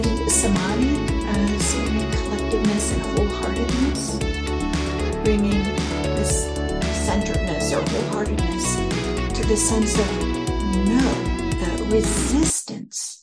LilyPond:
<<
  \new Staff \with { instrumentName = "Lead electric guitar" } { \time 4/4 \key d \lydian \tempo 4 = 115 e'8 fis'8 gis'8 fis'8 e'8. fis'16 gis'8 fis'8~ | fis'2.~ fis'8 r8 | a'8 fis'4 gis'8 a'8 a'4 cis''8 | d''4 e''2 r4 |
e'8 fis'8 gis'8 fis'8 e'8. gis'16 fis'8 e'8~ | e'2.~ e'8 r8 | }
  \new Staff \with { instrumentName = "FM electric piano" } { \time 4/4 \key d \lydian <cis' e' a'>16 r8 <cis' e' fis'>8 <cis' e' a'>8 <cis' e' a'>16 r8 <cis' e' a'>16 r8 <cis' e' b'>16 r8 | <cis' e' a'>16 r8 <cis' e' fis'>8 <cis' e' a'>8 <cis' e' a'>16 r8. <cis' e' a'>16 <cis' e' b'>8. <cis' e' a'>16 | <fis a d' e' a'>16 r8 <fis a d' e' fis'>8 <fis a d' e' a'>8 <fis a d' e' a'>16 r8 <fis a d' e' a'>16 r8 <fis a d' e' b'>16 r8 | <fis a d' e' a'>16 r8 <fis a d' e' fis'>8 <fis a d' e' a'>8 <fis a d' e' a'>16 r8 <fis a d' e' a'>16 r8 <fis a d' e' b'>16 r8 |
<b e' fis'>16 r8 <b e' fis'>8 <b e' fis'>8 <b e' fis'>16 r8 <b e' fis'>16 r8 <b e' gis'>16 r8 | <b e' fis'>16 r8 <b e' fis'>8 <b e' fis'>8 <b e' fis'>16 r8. <b e' fis'>16 <b e' gis'>8. <b e' fis'>16 | }
  \new Staff \with { instrumentName = "Analog synth pad" } { \time 4/4 \key d \lydian <a cis' e'>1~ | <a cis' e'>1 | <d d' e' fis' a'>1~ | <d d' e' fis' a'>1 |
<fis b>1~ | <fis b>1 | }
  \new Staff \with { instrumentName = "Analog synth bass" } { \clef bass \time 4/4 \key d \lydian cis,16 cis,16 cis,16 gis,,16 cis,16 cis,16 cis,16 gis,,16 cis,16 b,,16 cis,16 cis,16 cis,16 cis,16 cis,16 cis,16 | cis,16 cis,16 cis,16 gis,,16 cis,16 cis,16 cis,16 gis,,16 cis,16 b,,16 cis,16 cis,16 b,,16 cis,16 cis,16 cis,16 | d,16 d,16 d,16 d,,16 d,16 d,16 d,16 d,,16 d,16 a,,16 d,16 d,16 d,16 d,16 d,16 d,16 | d,16 d,16 d,16 d,,16 d,16 d,16 d,16 d,,16 d,16 a,,16 d,16 d,16 d,16 d,16 d,16 d,16 |
b,,16 b,,16 b,,16 fis,,16 b,,16 b,,16 b,,16 fis,,16 b,,16 a,,16 b,,16 b,,16 b,,16 b,,16 b,,16 b,,16 | b,,16 b,,16 b,,16 fis,,16 b,,16 b,,16 b,,16 fis,,16 b,,16 a,,16 b,,16 b,,16 a,,16 b,,16 b,,16 b,,16 | }
  \new DrumStaff \with { instrumentName = "Drums" } \drummode { \time 4/4 <hh bd>16 hh16 hh16 hh16 <hh sn>16 hh16 hh16 hh16 <hh bd>16 hh16 <hh bd>16 hh16 <hh sn>16 hh16 hh16 hh16 | <hh bd>16 hh16 hh16 hh16 <hh sn>16 hh16 <hh bd>16 hh16 <hh bd>16 hh16 hh16 hh16 <hh sn>16 hh16 hh16 hh16 | <hh bd>16 hh16 hh16 hh16 <hh sn>16 hh16 hh16 hh16 <hh bd>16 hh16 <hh bd>16 hh16 <hh sn>16 hh16 hh16 hh16 | <hh bd>16 hh16 hh16 hh16 <hh sn>16 hh16 <hh bd>16 hh16 <hh bd>16 hh16 hh16 hh16 <hh sn>16 hh16 hh16 hh16 |
<hh bd>16 hh16 hh16 hh16 <hh sn>16 hh16 hh16 hh16 <hh bd>16 hh16 <hh bd>16 hh16 <hh sn>16 hh16 hh16 hh16 | <hh bd>16 hh16 hh16 hh16 <hh sn>16 hh16 <hh bd>16 hh16 <hh bd>16 hh16 hh16 hh16 <hh sn>16 <hh sn>16 hh16 <hh sn>16 | }
>>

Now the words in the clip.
did samadhi as maybe collectedness and wholeheartedness, bringing this centeredness or wholeheartedness to the sense of no, the resistance